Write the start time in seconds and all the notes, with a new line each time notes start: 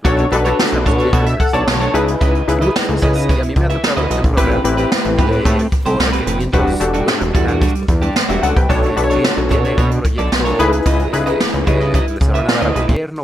0.04 B1 D4 F#4 A4 C#5, kick, closed hi-hat
0.18 closed hi-hat
0.32 B1 D4 F#4 A4 B4, muted clean electric guitar stroke, closed hi-hat
0.45 D4 A4 C#5, closed hi-hat
0.59 muted clean electric guitar stroke, snare
0.72 B1, muted clean electric guitar stroke, closed hi-hat
0.86 B2 D4 A4 C#5, kick, closed hi-hat
0.99 D4 A4 C#5, closed hi-hat
1.13 B2 D4 A4 C#5 F#5, kick, closed hi-hat
1.26 E5, muted clean electric guitar stroke, closed hi-hat
1.40 A4 F#5, muted clean electric guitar stroke, kick, closed hi-hat
1.53 B1 D4 A4 C#5 D5 A5, closed hi-hat
1.67 B1, muted clean electric guitar stroke, snare
1.80 D4 A4 C#5 A5, closed hi-hat
1.94 C#2 D#4 E4 G#4 B4 D#5, closed hi-hat
2.07 muted clean electric guitar stroke, closed hi-hat
2.21 C#2 E4 B4 D#5, kick, closed hi-hat
2.35 closed hi-hat
2.48 C#2 D#4 E4 G#4 B4, muted clean electric guitar stroke, closed hi-hat
2.61 E4 B4 D#5, closed hi-hat
2.75 muted clean electric guitar stroke, snare
2.89 C#2, muted clean electric guitar stroke, closed hi-hat
3.02 C#3 E4 B4 D#5, kick, closed hi-hat
3.16 E4 B4 D#5, closed hi-hat
3.29 E4 B4 D#5, kick, closed hi-hat
3.43 muted clean electric guitar stroke, closed hi-hat
3.56 C#2, muted clean electric guitar stroke, kick, closed hi-hat
3.70 E4 B4 E5, closed hi-hat
3.83 muted clean electric guitar stroke, snare
3.96 D2 E4 B4 D#5, closed hi-hat
4.10 B1 E4 B4 D#5, closed hi-hat
4.24 A#1, muted clean electric guitar stroke, kick, closed hi-hat
4.37 A1 C4 E4 G4 B4, kick, closed hi-hat
4.51 closed hi-hat
4.64 A1 C4 E4 G4 B4, muted clean electric guitar stroke, closed hi-hat
4.77 C4 G4 B4, closed hi-hat
4.91 muted clean electric guitar stroke, snare
5.05 A1, muted clean electric guitar stroke, closed hi-hat
5.18 A2 C4 G4 B4, kick, closed hi-hat
5.31 C4 G4 B4, closed hi-hat
5.45 A2 C4 G4 B4, kick, closed hi-hat
5.59 muted clean electric guitar stroke, closed hi-hat
5.72 muted clean electric guitar stroke, kick, closed hi-hat
5.86 C2 C4 G4 C5, closed hi-hat
5.99 C2, muted clean electric guitar stroke, snare
6.13 C4 G4 B4, closed hi-hat
6.26 F1 C4 G4 B4, closed hi-hat
6.40 muted clean electric guitar stroke, closed hi-hat
6.53 E1 G3 D4 F#4 G4 B4, kick, closed hi-hat
6.67 closed hi-hat
6.80 E1 D4 F#4 G4 A4, muted clean electric guitar stroke, closed hi-hat
6.94 G3 D4 F#4, closed hi-hat
7.07 muted clean electric guitar stroke, snare
7.21 E1, muted clean electric guitar stroke, closed hi-hat
7.34 E2 G3 D4 F#4, kick, closed hi-hat
7.47 G3 D4 F#4, closed hi-hat
7.61 G3 D4 F#4, kick, closed hi-hat
7.75 muted clean electric guitar stroke, closed hi-hat
7.88 E2, muted clean electric guitar stroke, kick, closed hi-hat
8.02 G3 D4 G4, closed hi-hat
8.16 muted clean electric guitar stroke, snare
8.29 E1 G3 D4 F#4 G4 E5, closed hi-hat
8.42 C#2 G3 D4 F#4 A4 F#5, closed hi-hat
8.56 C2 B4 G5, muted clean electric guitar stroke, kick, closed hi-hat
8.69 B1 D4 F#4 A4 C#5, kick, closed hi-hat
8.83 closed hi-hat
8.96 B1 D4 F#4 A4 B4, muted clean electric guitar stroke, closed hi-hat
9.04 C#5
9.10 D4 A4 C#5, closed hi-hat
9.24 muted clean electric guitar stroke, snare
9.37 B1, muted clean electric guitar stroke, closed hi-hat
9.51 B2 D4 A4 C#5, kick, closed hi-hat
9.64 D4 A4 C#5, closed hi-hat
9.78 B2 D4 A4 C#5, kick, closed hi-hat
9.91 muted clean electric guitar stroke, closed hi-hat
10.05 muted clean electric guitar stroke, kick, closed hi-hat
10.18 B1 D4 A4 D5, closed hi-hat
10.32 B1, muted clean electric guitar stroke, snare
10.45 D4 A4 C#5, closed hi-hat
10.59 C#2 D#4 E4 G#4 B4 D#5, closed hi-hat
10.72 muted clean electric guitar stroke, closed hi-hat
10.86 C#2 E4 B4 D#5, kick, closed hi-hat
10.99 closed hi-hat
11.13 C#2 D#4 E4 G#4 B4, muted clean electric guitar stroke, closed hi-hat
11.26 E4 B4 D#5, closed hi-hat
11.40 muted clean electric guitar stroke, snare
11.53 C#2, muted clean electric guitar stroke, closed hi-hat
11.67 C#3 E4 B4 D#5, kick, closed hi-hat
11.80 E4 B4 D#5, closed hi-hat
11.94 E4 B4 D#5, kick, closed hi-hat
12.07 muted clean electric guitar stroke, closed hi-hat
12.21 C#2, muted clean electric guitar stroke, kick, closed hi-hat
12.34 E4 B4 E5, closed hi-hat
12.48 muted clean electric guitar stroke, snare
12.61 D2 E4 B4 D#5, closed hi-hat
12.74 B1 E4 B4 D#5, closed hi-hat
12.88 A#1, muted clean electric guitar stroke, kick, closed hi-hat